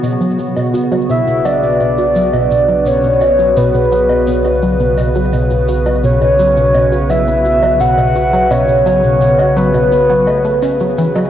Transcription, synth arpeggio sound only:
0.03 0.17 B2 medium
0.21 0.38 F#3 medium
0.39 0.55 B2 medium
0.56 0.73 B2 medium
0.74 0.82 F#4 medium
0.92 1.05 F#3 loud
1.09 1.23 B2 medium
1.27 1.40 B2 medium
1.45 1.62 F#3 medium
1.62 1.79 B2 medium
1.80 1.97 B2 medium
1.98 2.06 F#4 medium
2.15 2.29 F#3 medium
2.33 2.46 B2 medium
2.50 2.64 B2 medium
2.68 2.85 F#3 loud
2.86 3.02 B2 medium
3.04 3.21 B2 medium
3.21 3.29 F#4 medium
3.39 3.52 F#3 loud
3.57 3.70 B2 medium
3.74 3.87 B2 medium
3.92 4.09 F#3 loud
4.10 4.26 B2 medium
4.27 4.44 B2 medium
4.45 4.53 F#4 medium
4.63 4.76 F#3 medium
4.80 4.93 B2 loud
4.98 5.11 B2 medium
5.16 5.33 F#3 medium
5.33 5.50 B2 medium
5.51 5.68 B2 medium
5.69 5.77 F#4 medium
5.86 5.99 F#3 medium
6.04 6.17 B2 medium
6.22 6.35 B2 medium
6.39 6.56 F#3 medium
6.57 6.73 B2 medium
6.75 6.91 B2 medium
6.92 7.00 F#4 medium
7.10 7.23 F#3 medium
7.28 7.41 B2 loud
7.45 7.58 B2 medium
7.63 7.80 F#3 loud
7.80 7.96 B2 medium
7.98 8.15 B2 medium
8.16 8.24 F#4 medium
8.33 8.46 F#3 loud
8.51 8.64 B2 loud
8.69 8.82 B2 medium
8.86 9.03 F#3 medium
9.04 9.20 B2 medium
9.21 9.38 B2 medium
9.39 9.47 F#4 medium
9.57 9.70 F#3 loud
9.74 9.88 B2 medium
9.92 10.05 B2 medium
10.10 10.27 F#3 loud
10.27 10.41 A3 medium
10.45 10.58 A3 medium
10.63 10.76 C#4 medium
10.81 10.94 F#3 medium
10.98 11.06 E3 loud
11.16 11.24 F#3 loud

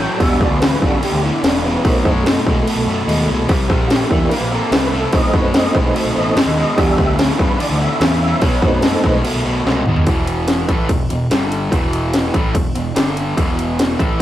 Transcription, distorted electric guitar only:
0.00 0.18 A2 medium
0.00 0.18 F#3 medium
0.20 0.39 E2 medium
0.20 0.39 B2 medium
0.40 0.59 E2 medium
0.40 0.59 B2 medium
0.62 0.80 E2 medium
0.62 0.80 C#3 medium
0.82 1.00 E2 medium
0.82 1.00 C#3 medium
1.02 1.21 E2 medium
1.02 1.21 D3 loud
1.22 1.41 E2 medium
1.22 1.42 D3 medium
1.43 1.61 E2 medium
1.43 1.62 C#3 medium
1.64 1.82 E2 medium
1.64 1.82 C#3 medium
1.84 2.03 B2 medium
1.84 2.03 F#3 medium
2.05 2.24 B2 medium
2.05 2.24 F#3 medium
2.26 2.44 B2 medium
2.26 2.44 G#3 medium
2.47 2.65 B2 medium
2.47 2.65 G#3 medium
2.67 2.85 B2 medium
2.67 2.85 A3 medium
2.88 3.06 B2 medium
2.88 3.06 A3 medium
3.08 3.26 B2 medium
3.08 3.26 G#3 medium
3.29 3.47 B2 medium
3.29 3.47 G#3 medium
3.48 3.67 C3 medium
3.48 3.67 G3 medium
3.69 3.88 C3 medium
3.69 3.88 G3 medium
3.90 4.08 C3 medium
3.90 4.08 A3 medium
4.11 4.29 C3 medium
4.11 4.29 A3 medium
4.32 4.50 C3 medium
4.32 4.50 A#3 loud
4.52 4.70 C3 medium
4.52 4.70 A#3 medium
4.71 4.90 C3 medium
4.71 4.90 A3 medium
4.92 5.11 C3 medium
4.92 5.11 A3 medium
5.13 5.31 B2 medium
5.13 5.31 F#3 loud
5.34 5.52 B2 medium
5.34 5.52 F#3 medium
5.54 5.73 B2 medium
5.54 5.73 G#3 loud
5.75 5.93 B2 medium
5.75 5.93 G#3 medium
5.95 6.13 B2 medium
5.95 6.13 A3 medium
6.15 6.34 B2 medium
6.15 6.34 A3 medium
6.36 6.54 B2 medium
6.36 6.55 G#3 loud
6.56 6.75 B2 medium
6.56 6.75 G#3 medium
6.76 6.95 E2 medium
6.76 6.95 B2 loud
6.96 7.15 E2 medium
6.96 7.16 B2 medium
7.17 7.36 E2 medium
7.17 7.36 C#3 medium
7.38 7.57 E2 medium
7.38 7.57 C#3 medium
7.58 7.77 E2 medium
7.58 7.78 D3 loud
7.79 7.98 E2 medium
7.79 7.98 D3 medium
8.01 8.19 E2 medium
8.01 8.19 C#3 loud
8.21 8.39 E2 medium
8.21 8.40 C#3 medium
8.41 8.60 B2 medium
8.41 8.60 F#3 loud
8.62 8.80 B2 medium
8.62 8.81 F#3 loud
8.83 9.01 B2 medium
8.83 9.01 G#3 loud
9.04 9.22 B2 medium
9.04 9.22 G#3 loud
9.24 9.42 B2 medium
9.24 9.43 A3 loud
9.45 9.63 B2 medium
9.45 9.63 A3 medium
9.66 9.84 B2 loud
9.66 9.84 G#3 loud
9.88 10.05 B2 medium
9.88 10.05 G#3 medium
10.07 10.68 E2 medium
10.07 10.68 B2 medium
10.07 10.68 E3 loud
10.69 10.88 A2 medium
10.69 10.88 E3 loud
10.69 10.89 A3 medium
10.89 11.05 E2 medium
10.89 11.06 B2 medium
11.09 11.26 E2 medium
11.09 11.26 B2 medium
11.30 11.71 G2 medium
11.30 11.71 D3 medium
11.30 11.71 G3 loud
11.71 12.32 E2 medium
11.71 12.33 B2 loud
11.71 12.33 E3 loud
12.34 12.53 A2 medium
12.34 12.54 E3 medium
12.34 12.54 A3 medium
12.55 12.71 E2 medium
12.55 12.71 B2 medium
12.75 12.91 E2 medium
12.75 12.91 B2 medium
12.95 13.36 G2 medium
12.95 13.36 D3 loud
12.95 13.36 G3 loud
13.37 13.98 E2 loud
13.37 13.98 B2 loud
13.37 13.98 E3 loud
13.98 14.18 A2 medium
13.98 14.19 E3 loud
13.98 14.19 A3 loud

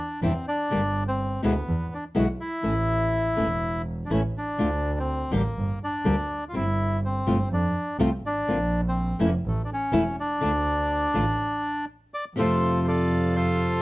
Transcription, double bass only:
0.22 0.42 E2 medium
0.71 1.40 G1 medium
1.43 1.64 D2 medium
1.67 1.88 E2 medium
2.16 2.36 B1 medium
2.63 3.33 A1 medium
3.36 4.06 E1 medium
4.10 4.31 A1 medium
4.58 5.28 D2 medium
5.31 5.52 A1 medium
5.56 5.77 G1 medium
6.05 6.26 D2 medium
6.54 7.23 G1 medium
7.26 7.47 G1 medium
7.50 7.71 F2 medium
7.99 8.19 C2 medium
8.24 8.46 G#1 soft
8.47 9.16 A#1 medium
9.20 9.40 F1 medium
9.44 9.64 A1 medium
9.93 10.13 E1 medium
10.41 11.10 D2 medium
11.14 11.35 A1 medium
12.36 13.81 F2 medium

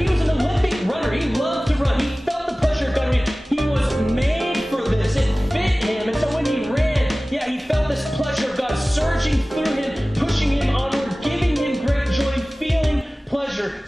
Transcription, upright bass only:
0.07 0.36 G1 loud
0.40 0.56 G1 medium
1.03 1.32 A#1 loud
1.67 2.13 C2 loud
2.63 3.22 C2 loud
3.59 3.88 C2 loud
3.91 4.20 F1 loud
4.87 5.15 G#1 loud
5.18 5.47 G1 loud
5.50 5.67 G1 medium
6.14 6.43 A#1 loud
6.78 7.24 C2 loud
7.73 8.33 C2 loud
8.69 8.98 C2 medium
9.01 9.30 F1 loud
9.97 10.26 G#1 medium
10.29 10.58 G1 loud
10.61 10.77 G1 medium
11.25 11.54 A#1 loud
11.88 12.34 C2 medium
12.84 13.01 C2 loud

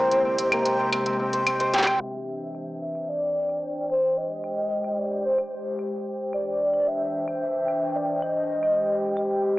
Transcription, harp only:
0.00 0.52 A#3 medium
0.00 0.11 C4 medium
0.00 0.65 C5 medium
0.11 0.25 C4 medium
0.25 0.38 C4 medium
0.38 0.79 C4 medium
0.52 3.74 A#3 medium
0.66 1.33 C5 medium
0.79 0.92 C4 medium
0.93 1.06 C4 medium
1.06 1.19 C4 medium
1.20 1.46 C4 medium
1.33 1.60 C5 medium
1.47 1.87 C4 medium
1.60 3.58 C5 loud
1.74 4.09 G4 medium
1.87 4.87 C4 loud

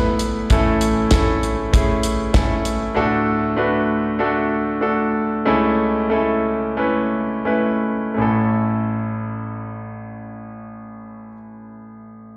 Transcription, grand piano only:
0.00 0.46 E2 medium
0.00 0.46 B2 medium
0.00 0.50 A3 medium
0.00 0.53 B3 medium
0.00 0.52 E4 medium
0.00 0.52 A4 loud
0.00 0.36 B4 medium
0.50 2.92 A2 medium
0.50 2.92 E3 medium
0.50 0.97 A3 medium
0.50 0.97 C#4 medium
0.50 0.97 E4 medium
0.50 0.98 A4 loud
1.11 1.58 A3 medium
1.11 1.58 C#4 medium
1.11 1.58 E4 medium
1.11 1.59 A4 medium
1.73 2.19 A3 medium
1.73 2.19 C#4 medium
1.73 2.20 E4 medium
1.73 2.20 G#4 medium
2.33 2.80 A3 medium
2.33 2.80 C#4 medium
2.33 2.81 E4 medium
2.33 2.81 A4 medium
2.94 5.42 D2 medium
2.94 5.42 A2 medium
2.94 3.41 A3 medium
2.94 3.42 D4 medium
2.94 3.42 F#4 medium
2.94 3.42 A4 medium
3.56 4.04 A3 medium
3.56 4.04 D4 medium
3.56 4.04 F#4 medium
3.56 4.04 B4 medium
4.19 4.66 A3 medium
4.19 4.67 D4 medium
4.19 4.67 F#4 medium
4.19 4.67 A4 medium
4.81 5.29 A3 medium
4.81 5.30 D4 medium
4.81 5.30 F#4 medium
4.81 5.30 A4 medium
5.45 8.14 C#2 medium
5.45 8.14 C#3 medium
5.45 5.95 A3 medium
5.45 5.95 C#4 medium
5.45 5.95 E4 medium
5.45 5.96 A4 medium
6.10 6.61 A3 medium
6.10 6.61 C#4 medium
6.10 6.61 E4 medium
6.10 6.62 A4 medium
6.77 7.29 A3 medium
6.77 7.29 C#4 medium
6.77 7.30 E4 medium
6.77 7.30 B4 medium
7.45 7.99 A3 medium
7.45 7.99 C#4 medium
7.45 8.00 E4 medium
7.45 8.00 B4 medium
8.14 11.32 A1 medium
8.14 11.28 A3 medium
8.14 11.30 C#4 soft
8.19 11.32 E4 medium
8.19 11.35 A4 medium

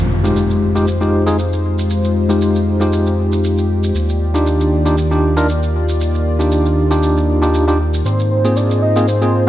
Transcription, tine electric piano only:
0.24 0.72 G#3 medium
0.24 0.72 D#4 medium
0.24 0.72 F4 medium
0.24 0.72 G4 medium
0.75 0.85 G#3 medium
0.75 0.85 D#4 medium
0.75 0.85 F4 medium
0.75 0.85 G4 medium
1.01 1.23 G#3 medium
1.01 1.23 D#4 medium
1.01 1.23 F4 medium
1.01 1.23 G4 medium
1.26 1.36 G#3 medium
1.26 1.36 D#4 medium
1.26 1.36 F4 medium
1.26 1.36 G#4 medium
2.29 2.77 G#3 medium
2.29 2.77 D#4 medium
2.29 2.77 F4 medium
2.29 2.77 G4 medium
2.80 3.93 G#3 medium
2.80 3.93 D#4 medium
2.80 3.94 F4 medium
2.80 3.94 G4 medium
4.34 4.82 D4 medium
4.34 4.82 D#4 medium
4.34 4.82 F4 medium
4.34 4.82 G4 medium
4.85 4.95 D4 medium
4.85 4.95 D#4 medium
4.85 4.95 F4 medium
4.85 4.95 G4 medium
5.11 5.33 D4 medium
5.11 5.33 D#4 medium
5.11 5.34 F4 medium
5.11 5.34 G4 medium
5.37 5.46 D4 medium
5.37 5.46 D#4 medium
5.37 5.46 F4 medium
5.37 5.46 A#4 loud
6.39 6.87 D4 medium
6.39 6.87 D#4 medium
6.39 6.87 F4 medium
6.39 6.88 G4 medium
6.90 7.39 D4 medium
6.90 7.39 D#4 medium
6.90 7.39 F4 medium
6.90 7.39 G4 medium
7.42 7.64 D4 medium
7.42 7.64 D#4 medium
7.42 7.64 F4 medium
7.42 7.64 G4 medium
7.67 7.77 D4 medium
7.67 7.77 D#4 medium
7.67 7.77 F4 medium
7.67 7.77 G4 medium
8.44 8.92 A#3 medium
8.44 8.92 C4 medium
8.44 8.93 F4 medium
8.44 8.93 G#4 medium
8.96 9.05 A#3 medium
8.96 9.05 C4 medium
8.96 9.05 F4 medium
8.96 9.05 G#4 medium
9.21 9.44 A#3 medium
9.21 9.44 C4 medium
9.21 9.44 F4 medium
9.21 9.44 G#4 medium

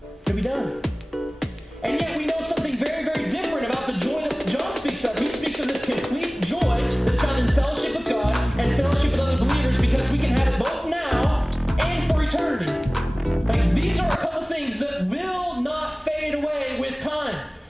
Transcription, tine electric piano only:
0.55 0.77 D4 medium
0.55 0.77 F#4 medium
0.55 0.77 A4 medium
0.55 0.77 B4 medium
1.13 1.28 D4 medium
1.13 1.28 F#4 medium
1.13 1.28 A4 medium
1.13 1.28 B4 medium
1.87 1.98 D4 medium
1.87 1.98 F#4 medium
1.87 1.98 A4 medium
1.87 1.98 E5 medium
3.15 3.30 D4 medium
3.15 3.30 E4 medium
3.15 3.30 G4 medium
3.15 3.30 B4 loud
3.44 3.59 D4 medium
3.44 3.59 E4 medium
3.44 3.59 G4 medium
3.44 3.59 E5 loud
4.02 4.17 D4 medium
4.02 4.17 E4 medium
4.02 4.17 G4 medium
4.02 4.17 B4 medium
4.31 4.52 D4 medium
4.31 4.52 E4 medium
4.31 4.52 G4 medium
4.31 4.52 D5 loud
5.17 5.39 D4 medium
5.17 5.39 E4 medium
5.17 5.39 G4 medium
5.17 5.39 B4 medium
5.92 6.11 D4 medium
5.92 6.11 E4 medium
5.92 6.11 G4 medium
5.92 6.11 B4 medium
6.61 7.48 D4 loud
6.61 7.48 F#4 medium
6.61 7.48 A4 medium
6.61 7.48 B4 loud
7.77 7.92 D4 medium
7.77 7.92 F#4 medium
7.77 7.92 A4 medium
7.77 7.92 B4 loud
8.06 8.21 D4 medium
8.06 8.21 F#4 medium
8.06 8.21 A4 medium
8.06 8.21 E5 loud
8.64 8.78 D4 medium
8.64 8.78 F#4 medium
8.64 8.78 A4 medium
8.64 8.78 B4 medium
8.93 9.14 D4 medium
8.93 9.14 F#4 medium
8.93 9.14 A4 medium
8.93 9.14 D5 loud
9.79 10.01 D4 medium
9.79 10.01 F#4 medium
9.79 10.01 A4 medium
9.79 10.01 B4 medium
10.37 10.51 D4 medium
10.37 10.51 F#4 medium
10.37 10.51 A4 medium
10.37 10.51 B4 medium
11.11 11.22 D4 medium
11.11 11.22 F#4 medium
11.11 11.22 A4 medium
11.11 11.22 E5 loud
12.38 12.53 D4 medium
12.38 12.53 E4 medium
12.38 12.53 G4 medium
12.38 12.53 B4 medium
12.67 12.82 D4 medium
12.67 12.82 E4 medium
12.67 12.82 G4 medium
12.67 12.82 E5 loud
13.25 13.40 D4 medium
13.25 13.40 E4 medium
13.25 13.40 G4 medium
13.25 13.40 B4 medium
13.54 13.76 D4 medium
13.54 13.76 E4 medium
13.54 13.76 G4 medium
13.54 13.76 D5 medium

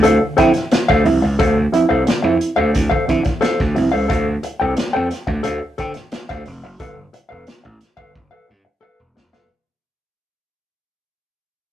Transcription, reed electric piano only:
0.04 0.11 C4 soft
0.04 0.11 E4 soft
0.21 0.33 D3 medium
0.38 0.50 F3 medium
0.38 0.50 C4 medium
0.38 0.50 E4 loud
0.71 0.79 C4 soft
0.71 0.79 E4 soft
0.89 1.00 D3 medium
1.05 1.17 F3 medium
1.05 1.17 C4 medium
1.05 1.17 E4 medium
1.39 1.51 D3 medium
1.73 1.84 F3 medium
1.73 1.85 C4 medium
1.73 1.85 E4 medium
2.07 2.19 D3 medium
2.24 2.35 F3 medium
2.24 2.36 C4 medium
2.24 2.36 E4 medium
2.41 2.48 C4 soft
2.41 2.48 E4 soft
2.75 2.82 C4 soft
2.75 2.82 E4 medium
2.92 3.03 D3 medium
3.08 3.20 F3 medium
3.08 3.20 C4 medium
3.08 3.20 E4 medium
3.42 3.49 C4 soft
3.42 3.49 E4 soft
3.59 3.71 D3 medium
3.75 3.87 F3 medium
3.75 3.87 C4 medium
3.75 3.88 E4 medium

